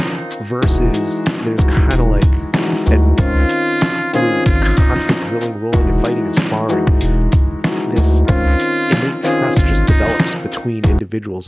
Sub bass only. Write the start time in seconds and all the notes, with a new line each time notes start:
0.63 E1
1.91 E1
2.87 D2
3.19 C#2
4.46 G#1
5.74 E1
7.02 E1
7.97 D2
8.29 C#2
9.57 G#1
10.84 E1